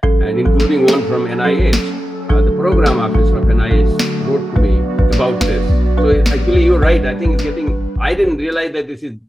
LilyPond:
<<
  \new Staff \with { instrumentName = "Marimba" } { \time 4/4 \key fis \phrygian \tempo 4 = 106 <fis cis' a'>8 r16 <fis cis' a'>8. <fis cis' a'>8 r8 <fis cis' a'>8 r4 | <fis d' a'>8 r16 <fis d' a'>8. <fis d' a'>8 r8 <fis d' a'>8 r4 | <fis d' b'>8 r16 <fis d' b'>8. <fis d' b'>8 r8 <fis d' b'>8 r4 | <g d' b'>8 r16 <g d' b'>8. <g d' b'>8 r8 <g d' b'>8 r4 | }
  \new Staff \with { instrumentName = "Analog synth pad" } { \time 4/4 \key fis \phrygian <fis cis' a'>1 | <d a fis'>1 | <b d''>1 | <g d' b'>1 | }
  \new Staff \with { instrumentName = "808-style bass" } { \clef bass \time 4/4 \key fis \phrygian r1 | r1 | b,,8 r16 b,,16 r8 fis,,8 b,,8. a,,8. b,,8 | g,,8 r16 g,,8 r16 fis,,16 r16 g,,8. g,,8 r16 e,,16 r16 | }
  \new DrumStaff \with { instrumentName = "Drums" } \drummode { \time 4/4 bd8. bd16 sn8 sn8 r8. bd16 sn4 | bd8. bd16 sn8 bd8 bd8 bd8 sn4 | bd8. bd16 sn8 sn8 r8. bd16 sn4 | bd8. bd16 sn8 bd8 bd8 bd8 <ss sn>8. sn16 | }
>>